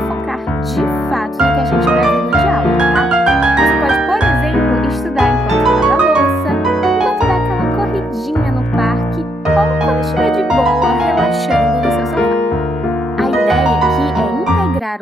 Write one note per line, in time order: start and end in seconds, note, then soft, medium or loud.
0.00 0.18 C#2 medium
0.00 0.43 G3 medium
0.00 0.44 A3 medium
0.00 0.44 E4 medium
0.00 1.22 A4 medium
0.00 1.25 A5 medium
0.47 0.76 D2 medium
0.76 1.36 F#3 medium
0.76 1.36 A3 soft
0.76 1.37 D4 medium
1.39 1.70 D2 medium
1.39 1.84 F5 medium
1.39 1.87 F6 loud
1.71 2.30 F3 medium
1.71 2.30 A#3 medium
1.71 2.30 F4 medium
1.87 2.03 D#5 medium
1.87 2.03 D#6 loud
2.03 2.32 D5 medium
2.03 2.34 D6 loud
2.33 2.64 D2 medium
2.33 2.77 F5 medium
2.33 2.80 F6 loud
2.64 3.23 F3 medium
2.64 3.23 A#3 medium
2.64 3.23 F4 medium
2.80 2.95 G#5 medium
2.80 2.96 G#6 loud
2.95 3.11 F#5 medium
2.95 3.12 F#6 medium
3.11 3.27 F5 medium
3.11 3.27 F6 loud
3.26 3.58 C#2 medium
3.26 3.42 G5 loud
3.26 3.42 G6 loud
3.42 3.58 G#5 medium
3.42 3.59 G#6 loud
3.57 4.18 G3 medium
3.57 4.18 A#3 medium
3.57 4.18 D#4 medium
3.57 3.88 A#5 medium
3.57 3.90 A#6 loud
3.89 4.20 G5 medium
3.89 4.21 G6 loud
4.21 4.53 B1 medium
4.21 5.00 G#5 medium
4.21 5.03 G#6 loud
4.54 5.16 G#3 medium
4.54 5.16 B3 medium
4.54 5.16 D#4 medium
5.18 5.50 B1 medium
5.18 5.49 G#4 medium
5.18 5.50 G#5 loud
5.49 6.12 F#3 medium
5.49 6.13 A3 medium
5.49 6.13 D#4 medium
5.49 5.66 A4 medium
5.49 5.67 A5 medium
5.65 5.83 B4 medium
5.65 5.83 B5 loud
5.82 5.99 C#5 medium
5.82 6.00 C#6 loud
5.99 6.16 D#5 medium
5.99 6.16 D#6 loud
6.15 6.48 F#2 medium
6.15 6.63 C#5 medium
6.15 6.66 C#6 loud
6.49 7.17 F#3 soft
6.49 7.17 A3 soft
6.49 7.18 D#4 medium
6.65 6.83 B4 medium
6.65 6.83 B5 medium
6.83 7.01 F#4 medium
6.83 7.02 F#5 medium
7.01 7.20 G#4 medium
7.01 7.20 G#5 medium
7.20 7.58 A#1 medium
7.20 9.05 A#4 medium
7.20 9.09 A#5 medium
7.59 8.32 F#3 soft
7.59 8.32 A#3 soft
7.59 8.32 D#4 soft
8.35 8.71 A#1 medium
8.72 9.42 F3 soft
8.72 9.42 A#3 soft
8.72 9.43 D4 soft
9.45 9.80 D#2 medium
9.45 9.79 A#4 medium
9.45 9.80 D#5 medium
9.81 10.13 A#3 soft
9.81 10.13 D#4 soft
9.81 10.14 D#5 medium
9.81 10.16 G#5 medium
10.16 10.47 F#3 soft
10.16 10.47 A#3 soft
10.16 10.47 D#4 soft
10.16 10.49 D#5 medium
10.16 10.50 F#5 medium
10.50 10.82 D2 medium
10.50 10.66 F5 medium
10.50 10.66 A#5 medium
10.65 10.82 G#5 medium
10.65 10.83 B5 medium
10.82 11.14 A#3 soft
10.82 11.14 F4 soft
10.82 10.99 F#5 medium
10.82 11.00 A#5 medium
11.00 11.17 F5 medium
11.00 11.18 G#5 medium
11.17 11.48 F3 soft
11.17 11.48 A#3 soft
11.17 11.49 F4 soft
11.17 11.49 D#5 medium
11.17 11.51 F#5 medium
11.50 11.83 D2 medium
11.50 11.82 D5 medium
11.50 11.84 F5 medium
11.83 12.15 A#3 soft
11.83 12.15 F4 soft
11.83 12.15 A#4 medium
11.83 12.18 D5 medium
12.17 12.47 G#3 soft
12.17 12.48 A#3 soft
12.17 12.82 F4 medium
12.17 13.33 A#4 medium
12.51 12.82 D2 medium
12.83 13.14 A#3 soft
12.83 13.14 F4 soft
13.18 13.47 G#3 soft
13.18 13.48 A#3 soft
13.18 13.48 F4 soft
13.33 13.49 B4 medium
13.33 13.50 D#5 medium
13.50 13.82 D#2 medium
13.50 13.65 D#5 medium
13.50 13.65 F#5 medium
13.66 13.81 F#5 medium
13.66 13.82 A#5 medium
13.81 14.12 A#3 soft
13.81 14.12 F#4 soft
13.81 14.13 F#5 medium
13.81 14.15 B5 loud
14.15 14.45 F#3 soft
14.15 14.46 A#3 soft
14.15 14.46 F#4 soft
14.15 14.46 F#5 medium
14.15 14.46 A#5 medium
14.46 14.79 F2 medium
14.46 14.79 A#5 medium
14.46 14.79 D6 medium